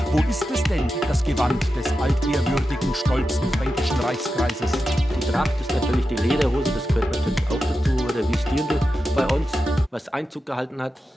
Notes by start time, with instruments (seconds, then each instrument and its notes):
Already playing: ambient pad F4 A4 D5 B5
0.06 fm bass D2, closed hi-hat, tambourine
0.17 synth arpeggio sound A3, kick, closed hi-hat, tambourine, claves
0.30 snare
0.41 cross-stick, closed hi-hat, open hi-hat, tambourine, percussion blips
0.54 fm bass D2, synth arpeggio sound D4, tambourine
0.65 finger snap, kick, snare, closed hi-hat, tambourine
0.78 fm bass D2, closed hi-hat, percussion blips
0.89 closed hi-hat, open hi-hat, tambourine
1.02 fm bass C2, synth arpeggio sound A3, cross-stick, snare, tambourine, percussion blips, claves
1.13 kick, closed hi-hat
1.26 fm bass D2, snare
1.37 fm bass D2, synth arpeggio sound D4, closed hi-hat, open hi-hat, tambourine
1.50 fm bass D1, cross-stick, tambourine
1.61 finger snap, kick, snare, closed hi-hat, tambourine, percussion blips
1.74 snare
1.85 fm bass D2, synth arpeggio sound A3, closed hi-hat, open hi-hat, tambourine, percussion blips, claves
1.98 fm bass D2, tambourine
2.09 kick, cross-stick, closed hi-hat, tambourine
2.22 synth arpeggio sound D4, percussion blips
2.33 fm bass E2, snare, closed hi-hat, open hi-hat, tambourine
2.46 fm bass D1, closed hi-hat, tambourine, percussion blips
2.57 finger snap, kick, cross-stick, snare, closed hi-hat, tambourine
2.70 synth arpeggio sound A3, snare, claves
2.81 fm bass D1, open hi-hat, tambourine, percussion blips
2.95 tambourine
3.05 synth arpeggio sound D4, kick, closed hi-hat, tambourine
3.18 fm bass D2, cross-stick
3.29 fm bass D2, closed hi-hat, open hi-hat, tambourine
3.42 fm bass D1, tambourine, percussion blips
3.53 synth arpeggio sound A3, finger snap, kick, snare, closed hi-hat, claves
3.66 cross-stick, closed hi-hat
3.77 fm bass D2, snare, closed hi-hat, open hi-hat, tambourine, percussion blips
3.84 snare, closed hi-hat
3.90 fm bass D2, synth arpeggio sound D4, snare, closed hi-hat, tambourine
3.96 snare, closed hi-hat
4.01 snare, closed hi-hat, tambourine, percussion blips
4.08 snare, closed hi-hat
4.14 snare, closed hi-hat
4.20 snare, closed hi-hat
4.25 cross-stick, closed hi-hat, open hi-hat, tambourine
4.38 fm bass D2, synth arpeggio sound E4, tambourine, claves
4.49 synth arpeggio sound A4, finger snap, snare, closed hi-hat, tambourine
4.62 fm bass D2, closed hi-hat, percussion blips
4.73 fm bass A1, synth arpeggio sound C4, cross-stick, closed hi-hat, tambourine
4.80 closed hi-hat
4.86 fm bass D2, synth arpeggio sound D4, snare, closed hi-hat, tambourine, percussion blips
4.92 closed hi-hat
4.97 synth arpeggio sound D4, kick, closed hi-hat, tambourine
5.10 fm bass D2, snare, percussion blips
5.21 fm bass D2, closed hi-hat, open hi-hat, ride, tambourine
5.26 ambient pad A5
5.34 fm bass D1, tambourine, claves
5.45 synth arpeggio sound D4, finger snap, kick, cross-stick, snare, closed hi-hat, tambourine
5.58 snare
5.69 fm bass D2, closed hi-hat, open hi-hat, ride, tambourine, percussion blips
5.82 fm bass D2, synth arpeggio sound D4, tambourine
5.93 kick, cross-stick, closed hi-hat, tambourine
6.17 fm bass E2, closed hi-hat, open hi-hat, ride, tambourine, claves
6.30 fm bass D1, synth arpeggio sound D4, closed hi-hat, tambourine, percussion blips
6.41 finger snap, kick, snare, closed hi-hat
6.54 cross-stick, snare
6.65 fm bass D1, synth arpeggio sound D4, open hi-hat, ride, tambourine
6.78 tambourine
6.89 kick, closed hi-hat, tambourine, percussion blips
7.02 fm bass D2, cross-stick, claves
7.13 fm bass D2, synth arpeggio sound D4, closed hi-hat, open hi-hat, ride, tambourine
7.26 fm bass D1, tambourine
7.37 finger snap, kick, snare, closed hi-hat
7.50 synth arpeggio sound D4, closed hi-hat, percussion blips
7.61 fm bass D2, cross-stick, closed hi-hat, open hi-hat, ride, tambourine, percussion blips
7.74 fm bass D2, closed hi-hat, tambourine
7.85 kick, closed hi-hat, tambourine, claves
7.98 synth arpeggio sound D4, snare
8.09 cross-stick, closed hi-hat, open hi-hat, ride, tambourine, percussion blips
8.22 fm bass D2, tambourine
8.33 synth arpeggio sound D4, finger snap, kick, snare, closed hi-hat, tambourine
8.46 fm bass D2, closed hi-hat, percussion blips
8.57 closed hi-hat, open hi-hat, ride, tambourine
8.70 fm bass C2, cross-stick, snare, tambourine, percussion blips, claves
8.81 synth arpeggio sound D4, kick, closed hi-hat, tambourine
8.94 fm bass D2, snare
9.05 fm bass D2, closed hi-hat, open hi-hat, ride, tambourine
9.18 fm bass D1, synth arpeggio sound D4, cross-stick, tambourine
9.29 finger snap, kick, snare, closed hi-hat, percussion blips
9.42 snare
9.53 fm bass D2, closed hi-hat, open hi-hat, ride, tambourine, percussion blips, claves
9.66 fm bass D2, synth arpeggio sound D4, tambourine
9.77 kick, cross-stick, closed hi-hat, tambourine